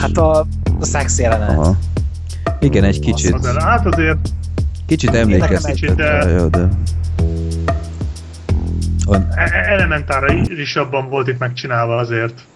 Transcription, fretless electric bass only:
0.00 0.62 E1 medium
0.66 2.42 E1 medium
2.62 3.23 D2 medium
3.27 5.03 E1 medium
5.08 5.84 E1 medium
5.88 7.18 E1 medium
7.19 8.45 E2 medium
8.49 10.25 E1 medium
10.29 10.47 E1 medium

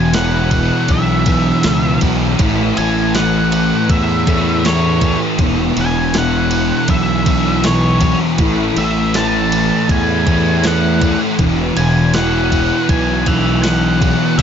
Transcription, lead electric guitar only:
0.00 0.14 G#5 loud
0.15 0.92 F#5 loud
0.91 1.99 E5 medium
2.78 3.15 G#5 loud
3.15 3.92 F#5 loud
3.91 4.65 E5 medium
4.66 5.18 C#5 medium
5.81 6.18 G#5 medium
6.18 6.94 F#5 loud
6.90 7.65 E5 medium
7.66 8.17 C#5 medium
8.78 9.16 E5 medium
9.16 9.91 A5 loud
9.91 10.67 G#5 medium
10.67 11.18 F#5 medium
11.77 12.14 G#5 loud
12.15 12.92 F#5 medium
12.90 13.98 G#5 medium
13.28 13.63 E5 medium
13.63 14.40 F#5 medium
14.38 14.42 E5 medium

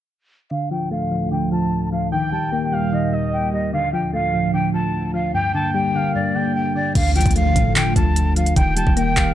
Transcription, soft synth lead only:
2.12 2.69 G5 loud
2.72 3.10 F5 medium
3.13 3.70 D#5 medium
5.35 5.91 G5 loud
5.95 6.33 F5 medium
6.34 6.91 G5 medium
8.56 9.13 G5 loud
9.16 9.34 F5 medium

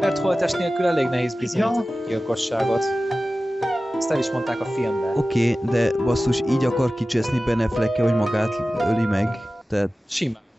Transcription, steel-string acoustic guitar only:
0.00 0.33 D3 medium
0.00 0.54 G3 medium
0.00 0.52 E4 medium
0.00 0.52 G4 medium
0.00 0.51 A#4 medium
0.33 0.52 E3 medium
0.52 1.00 F3 medium
0.52 2.56 F4 medium
1.05 1.52 F3 medium
1.56 2.03 F3 medium
1.56 2.59 A4 medium
1.88 2.57 D#4 medium
2.06 2.55 F3 medium
2.59 3.07 C3 medium
2.59 4.65 G4 medium
3.11 3.58 C3 medium
3.61 4.09 C3 medium
3.61 4.62 A#4 medium
3.93 4.62 E4 medium
4.13 4.60 C3 medium
4.65 5.12 C3 medium
4.65 5.67 G4 medium
5.16 5.63 C3 medium
5.67 6.15 C3 medium
5.67 6.70 G4 medium
5.99 6.68 E4 medium
6.18 6.48 E3 medium
6.49 6.69 F3 medium
6.69 7.17 G3 medium
6.69 8.02 F4 medium
6.69 7.72 B4 medium
7.21 7.68 G3 medium
7.72 8.20 G3 medium
7.72 8.73 B4 medium
8.03 8.73 F4 medium
8.24 8.71 G3 medium
8.75 9.23 G3 medium
8.75 9.62 B4 medium
9.27 9.62 G3 medium

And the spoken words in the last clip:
Mert holtest nélkül elég nehéz bizonyítani Ja. a gyilkosságot. Ezt el is mondták a filmbe. oké, okay, de basszus, így akar kicseszni Ben affleck hogy magát öli meg? Tehát, Simán.